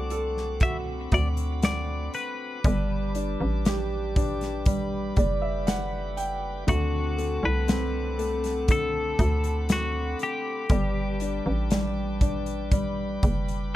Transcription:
Already playing: fm bass C2, grand piano D3 A3 F#4, tonewheel organ C4 F#5 A5 D6, clean electric guitar D5
0.10 grand piano A4, closed hi-hat
0.37 snare
0.60 grand piano F#4, clean electric guitar E5, tonewheel organ B5, kick, closed hi-hat
1.12 fm bass D2, clean electric guitar D5, kick, closed hi-hat
1.37 closed hi-hat
1.62 clean electric guitar D5, snare, closed hi-hat
2.14 clean electric guitar B4, closed hi-hat
2.64 fm bass G1, grand piano G3, tonewheel organ G4 B4 A5, kick, closed hi-hat
3.15 grand piano D4, closed hi-hat
3.41 fm bass A1
3.65 grand piano G4, snare, closed hi-hat
4.16 grand piano D4, kick, closed hi-hat
4.41 snare, closed hi-hat
4.66 grand piano G3, tonewheel organ B5, kick, closed hi-hat
5.16 fm bass F#1, grand piano D5, kick, closed hi-hat
5.42 grand piano E5
5.67 grand piano F#5, snare, closed hi-hat
6.17 grand piano G5, closed hi-hat
6.67 fm bass D2, grand piano D3, tonewheel organ C4 F#5 A5, clean electric guitar F#4, kick, closed hi-hat
7.17 grand piano A3, closed hi-hat
7.43 fm bass C2, clean electric guitar B4
7.68 grand piano C4, snare, closed hi-hat
8.19 grand piano A3, closed hi-hat
8.44 snare, closed hi-hat
8.68 grand piano D3, clean electric guitar A4, tonewheel organ B5, kick, closed hi-hat
9.19 fm bass D2, kick, closed hi-hat
9.44 closed hi-hat
9.69 clean electric guitar F#4, snare, closed hi-hat
10.19 clean electric guitar G4, closed hi-hat
10.69 fm bass G1, grand piano G3, tonewheel organ B4 G5 A5 D6, kick, closed hi-hat
11.20 grand piano D4, closed hi-hat
11.46 fm bass A1
11.71 grand piano G3, snare, closed hi-hat
12.21 grand piano D4, kick, closed hi-hat
12.46 closed hi-hat
12.71 grand piano G3, tonewheel organ B5, kick, closed hi-hat
13.23 fm bass F#1, kick, closed hi-hat
13.48 closed hi-hat

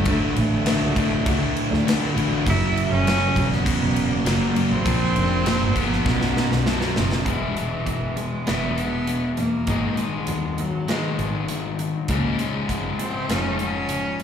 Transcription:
Already playing: cello A3
0.05 double bass D2, overdriven electric guitar D2 A2 D3, kick, crash
0.36 double bass A1, cello A3, crash
0.66 overdriven electric guitar D2 A2 D3, snare, crash
0.81 double bass C#2
0.96 overdriven electric guitar D2 A2 D3, kick, crash
1.26 double bass C#2, overdriven electric guitar D2 A2 D3, kick, crash
1.57 crash
1.71 double bass D2, snare
1.86 overdriven electric guitar D2 A2 D3, snare, crash
2.15 double bass A1, overdriven electric guitar D2 A2 D3, crash
2.46 double bass F#1, overdriven electric guitar F#2 C#3 F#3, cello E4, kick, crash
2.77 crash
2.87 double bass F#1, cello C#4
3.06 overdriven electric guitar F#2 C#3 F#3, snare, crash
3.35 double bass E1, overdriven electric guitar F#2 C#3 F#3, kick, crash
3.53 cello B3, snare
3.65 overdriven electric guitar F#2 C#3 F#3, kick, crash
3.82 double bass E1
3.96 crash
4.12 cello A#3
4.25 double bass F#1, overdriven electric guitar F#2 C#3 F#3, cello A#3, snare, crash
4.56 overdriven electric guitar F#2 C#3 F#3, crash
4.71 double bass A1, cello C4
4.85 double bass A#1, overdriven electric guitar A#2 F3 A#3, kick, crash
5.16 double bass F1, crash
5.45 overdriven electric guitar A#2 F3 A#3, snare, crash
5.62 double bass G1
5.76 overdriven electric guitar A#2 F3 A#3, cello B3, kick, crash
5.93 snare
6.06 double bass B1, overdriven electric guitar B1 F#2 B2, kick, snare
6.22 snare
6.37 snare
6.51 double bass B1, snare
6.66 overdriven electric guitar B1 F#2 B2, snare
6.81 snare
6.96 double bass F#1, overdriven electric guitar B1 F#2 B2, snare
7.12 snare
7.25 double bass E1, overdriven electric guitar E2 B2 E3 G#3 B3, clean electric guitar E2 B2 E3, cello G#3, kick, closed hi-hat
7.29 overdriven electric guitar E4
7.55 clean electric guitar E2 B2, cello E3, closed hi-hat
7.86 clean electric guitar E2 B2, kick, closed hi-hat
8.16 clean electric guitar E2 B2, cello G#3, closed hi-hat
8.46 double bass E1, overdriven electric guitar E2 B2 E3 G#3 B3, clean electric guitar E2 B2 E3, cello B3, snare, closed hi-hat
8.51 overdriven electric guitar E4
8.75 clean electric guitar E2 B2, cello B3, closed hi-hat
9.07 clean electric guitar E2 B2, closed hi-hat
9.37 clean electric guitar E2 B2, double bass E2, cello A#3, closed hi-hat
9.67 double bass G#1, overdriven electric guitar G#2 D#3 G#3 B3 D#4, clean electric guitar G#2 D#3 G#3, kick, closed hi-hat
9.71 overdriven electric guitar G#4
9.97 clean electric guitar G#2 D#3, cello G#3, closed hi-hat
10.27 double bass D#2, clean electric guitar G#2 D#3, closed hi-hat
10.58 clean electric guitar G#2 D#3, cello F#3, closed hi-hat
10.87 overdriven electric guitar G#2 D#3 G#3 B3 D#4 G#4, clean electric guitar G#2 D#3 G#3, cello G#3, snare, closed hi-hat
11.18 double bass G#1, clean electric guitar G#2 D#3, closed hi-hat
11.48 clean electric guitar G#2 D#3, closed hi-hat
11.79 clean electric guitar G#2 D#3, closed hi-hat
12.08 overdriven electric guitar C#2 G#2 C#3 F3 G#3 C#4, clean electric guitar C#2 G#2 C#3, double bass C#2, cello A#3, kick, closed hi-hat
12.39 clean electric guitar C#2 G#2, cello G#3, closed hi-hat
12.69 clean electric guitar C#2 G#2, kick, closed hi-hat
12.99 clean electric guitar C#2 G#2, cello C4, closed hi-hat
13.28 double bass F1, overdriven electric guitar C#2 G#2 C#3 F3 G#3, clean electric guitar C#2 G#2 C#3, cello C#4, snare, closed hi-hat
13.32 overdriven electric guitar C#4
13.59 clean electric guitar C#2 G#2, cello C#4, closed hi-hat
13.89 clean electric guitar C#2 G#2, closed hi-hat
14.20 clean electric guitar C#2 G#2, closed hi-hat

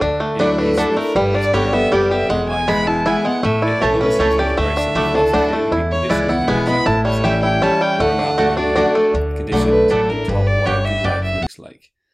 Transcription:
0.01 upright bass D2, steel-string acoustic guitar D3, five-string banjo D4
0.20 five-string banjo A3
0.39 steel-string acoustic guitar F#3 A3 D4 E4, mandolin A3 E4 D5 F#5, five-string banjo D4
0.59 five-string banjo D4, fiddle B4
0.77 steel-string acoustic guitar F#3 A3 D4 E4, mandolin A3 E4 D5 F#5, five-string banjo D4, fiddle A4
0.96 five-string banjo A3, steel-string acoustic guitar D4 E4, fiddle A#4
1.15 upright bass G1, steel-string acoustic guitar G2, five-string banjo G3, fiddle B4
1.35 five-string banjo D4, fiddle D5
1.53 upright bass G1, steel-string acoustic guitar D3 G3 B3 G4, five-string banjo G3, mandolin B3 G4 D5 G5, fiddle C#5
1.73 five-string banjo B3, steel-string acoustic guitar B3 G4, fiddle E5
1.91 upright bass F#1, steel-string acoustic guitar D3 G3 B3 G4, five-string banjo G3, mandolin B3 G4 D5 G5, fiddle D5
2.10 steel-string acoustic guitar B3 G4, five-string banjo G4, fiddle E5
2.29 upright bass E1, steel-string acoustic guitar E2, five-string banjo G#3, fiddle F#5
2.49 fiddle G#5
2.67 steel-string acoustic guitar E3 G#3 B3 E4, five-string banjo G#3, mandolin B3 E4 B4 G#5, fiddle B5
2.87 five-string banjo E4, fiddle A5
3.06 steel-string acoustic guitar E3 G#3 B3 E4, mandolin B3 E4 B4 G#5, five-string banjo E4, fiddle G#5
3.25 five-string banjo G#3, steel-string acoustic guitar B3 E4, fiddle F#5
3.43 upright bass A1, steel-string acoustic guitar A2, five-string banjo A3, fiddle E5
3.62 five-string banjo E4, fiddle D5
3.81 upright bass B1, steel-string acoustic guitar E3 A3 C#4 E4, mandolin A3 E4 C#5 A5, five-string banjo A3, fiddle C#5
4.00 five-string banjo C#4, steel-string acoustic guitar C#4 E4, fiddle B4
4.19 upright bass C#2, steel-string acoustic guitar E3 A3 C#4 E4, mandolin A3 E4 C#5 A5, five-string banjo A3, fiddle C#5
4.38 steel-string acoustic guitar C#4 E4, five-string banjo G4, fiddle D5
4.58 upright bass D2, steel-string acoustic guitar D3, five-string banjo A3, fiddle E5
4.77 five-string banjo D4
4.95 upright bass C#2, steel-string acoustic guitar F#3 A3 D4 E4, mandolin A3 E4 D5 F#5, five-string banjo A3
5.15 five-string banjo D4, steel-string acoustic guitar D4 E4, fiddle A4
5.33 upright bass D2, steel-string acoustic guitar F#3 A3 D4 E4, mandolin A3 E4 D5 F#5, five-string banjo D4
5.53 five-string banjo A3, steel-string acoustic guitar D4 E4
5.71 upright bass E2, steel-string acoustic guitar E2, five-string banjo E4
5.91 fiddle C#5
6.09 upright bass C#2, steel-string acoustic guitar E3 G#3 B3 E4, mandolin B3 E4 B4 G#5, five-string banjo E4, fiddle D5
6.28 steel-string acoustic guitar B3 E4, five-string banjo E4, fiddle F#5
6.47 upright bass B1, steel-string acoustic guitar E3 G#3 B3 E4, mandolin B3 E4 B4 G#5, five-string banjo B3, fiddle G#5
6.67 five-string banjo G#3, steel-string acoustic guitar B3 E4, fiddle B5
6.86 upright bass A1, steel-string acoustic guitar A2, five-string banjo E4, fiddle A5
7.05 five-string banjo G3, fiddle C#5
7.24 steel-string acoustic guitar E3 G3 C#4 E4, mandolin A3 E4 C#5 G5, five-string banjo G4, fiddle E5
7.43 five-string banjo E4, fiddle G5
7.62 steel-string acoustic guitar E3 G3 C#4 E4, mandolin A3 E4 C#5 G5, five-string banjo C#4, fiddle A5
7.81 five-string banjo G3, fiddle G5
8.00 upright bass D2, steel-string acoustic guitar D3, five-string banjo A3, fiddle F#5
8.19 five-string banjo D4
8.38 steel-string acoustic guitar D3 A3 D4 F#4, mandolin A3 F#4 D5 F#5, five-string banjo A3
8.57 five-string banjo D4, steel-string acoustic guitar D4 F#4, fiddle D5
8.76 steel-string acoustic guitar D3 A3 D4 F#4, mandolin A3 F#4 D5 F#5, five-string banjo D4
8.95 five-string banjo A3, steel-string acoustic guitar D4 F#4
9.14 upright bass D2, steel-string acoustic guitar D3
9.52 upright bass B1, steel-string acoustic guitar F#3 A3 D4 E4, mandolin A3 E4 D5 F#5
9.72 fiddle B4
9.90 upright bass A1, steel-string acoustic guitar F#3 A3 D4 E4, mandolin A3 E4 D5 F#5, fiddle A4
10.09 steel-string acoustic guitar D4 E4, fiddle A#4
10.28 upright bass G1, steel-string acoustic guitar G2, fiddle B4
10.47 fiddle D5
10.65 upright bass G1, steel-string acoustic guitar G2, mandolin B3 G4 D5 G5, fiddle C#5
10.85 fiddle E5
11.04 upright bass F#1, steel-string acoustic guitar F#2, mandolin B3 G4 D5 G5, fiddle D5
11.23 fiddle E5
11.42 upright bass E1, steel-string acoustic guitar E2, fiddle F#5

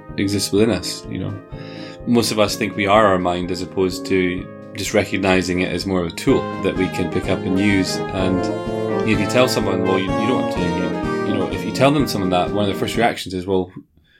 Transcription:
Already playing: euphonium C4, trumpet section D#4, woodwind section D#4 D#5
0.08 tuba D#2, concert bass drum
0.24 trumpet section G#4
0.32 french horn section D#3 C4 D#4, snare
0.55 tuba A1, euphonium A3, trumpet section F4, woodwind section F4 D#5, concert bass drum
0.80 french horn section F3 C4 D#4, snare
1.03 tuba A1, concert bass drum
1.27 french horn section F3 C4 D#4, trumpet section G4, snare
1.50 tuba A1, euphonium C4, trumpet section A4, concert bass drum
1.75 french horn section F3 C4 D#4, snare
2.00 tuba A1, concert bass drum
2.22 french horn section F3 C4 D#4, trumpet section C5, snare
2.46 tuba A#1, french horn section F3 A#3 C#4, euphonium A#3, woodwind section F4 C#5, trumpet section C#5, concert bass drum
2.72 snare
2.94 tuba A#1, euphonium C#4, trumpet section C5, concert bass drum
3.19 snare
3.31 trumpet section A#4
3.41 tuba D#2, french horn section D#3 G#3 C4, euphonium C4, trumpet section G#4, woodwind section G#4 C5, concert bass drum
3.66 snare
3.73 trumpet section G4
3.89 tuba D#2, french horn section D#3 G3 C#4, euphonium A#3, woodwind section G4 C#5, concert bass drum
4.05 trumpet section A#4
4.14 snare
4.37 tuba G#2, french horn section D#3 G#3 C4, euphonium G#3, woodwind section G#4 D#5, trumpet section C#5, concert bass drum
4.61 snare
4.84 tuba G#2, french horn section D#3 G#3 C4, euphonium D#4, woodwind section G#4 D#5, trumpet section C5, concert bass drum
5.09 snare
5.33 tuba G#2, euphonium C4, concert bass drum, snare
5.70 euphonium A#3
5.80 tuba G#2, euphonium G#3, concert bass drum, snare
6.03 euphonium A#3, trumpet section A#4, woodwind section A#4, flute section A#5
6.27 tuba G#2, euphonium C4, trumpet section C5, woodwind section C5, flute section C6, concert bass drum, crash
6.52 french horn section D#3 G#3 D#4, snare
6.75 tuba D#2, euphonium G#3, trombone section D#4, trumpet section G#4, woodwind section G#4, flute section G#5, concert bass drum, snare
6.99 french horn section D#3 G#3 D#4, snare
7.11 euphonium G3, woodwind section G4, trumpet section G4, flute section G5, snare
7.23 tuba G#2, euphonium F3, trombone section C4, trumpet section F4, woodwind section F4, flute section F5, concert bass drum, snare
7.47 french horn section D#3 G#3 D#4
7.55 euphonium D#3, woodwind section D#4, trumpet section D#4, flute section D#5, snare
7.71 tuba D#2, concert bass drum, snare
7.86 euphonium G#3, woodwind section G#4, trumpet section G#4, flute section G#5
7.94 french horn section D#3 G#3 D#4, snare
8.17 tuba A2, euphonium F3, woodwind section F4, trumpet section F4, flute section F5, concert bass drum, crash
8.42 french horn section F3 C4 D#4, snare
8.66 tuba A2, trombone section A3, concert bass drum, snare
8.89 french horn section F3 C4 D#4, euphonium G3, woodwind section G4, trumpet section G4, flute section G5, snare
9.01 snare
9.13 tuba A2, euphonium A3, trombone section C4, woodwind section A4, trumpet section A4, flute section A5, concert bass drum, snare
9.37 french horn section F3 C4 D#4
9.49 snare
9.61 tuba A2, concert bass drum, snare
9.84 french horn section F3 C4 D#4, euphonium C4, woodwind section C5, trumpet section C5, flute section C6, snare
10.07 tuba A#2, trombone section A#3, euphonium C#4, trumpet section C#5, woodwind section C#5, flute section C#6, concert bass drum, crash
10.31 french horn section F3 A#3 C#4, snare
10.55 tuba F2, euphonium A#3, trombone section D#4, trumpet section A#4, woodwind section A#4, flute section A#5, concert bass drum, snare
10.79 french horn section F3 A#3 C#4, snare
10.90 euphonium G#3, woodwind section G#4, trumpet section G#4, flute section G#5, snare
11.03 tuba A#2, euphonium G3, trumpet section G4, woodwind section G4, flute section G5, concert bass drum, snare
11.27 french horn section F3 A#3 C#4
11.39 euphonium G#3, woodwind section G#4, trumpet section G#4, flute section G#5, snare
11.50 tuba F2, euphonium A#3, trombone section C#4, woodwind section A#4, trumpet section A#4, flute section A#5, concert bass drum, snare
11.74 french horn section F3 A#3 C#4, snare
11.98 tuba D#2, euphonium G3, trombone section D#4, woodwind section G4, trumpet section G4, flute section G5, concert bass drum, crash
12.22 french horn section D#3 A#3 D#4, snare
12.46 tuba A#1, concert bass drum, snare
12.70 french horn section D#3 A#3 D#4, snare
12.82 snare
12.94 tuba D#2, concert bass drum, snare

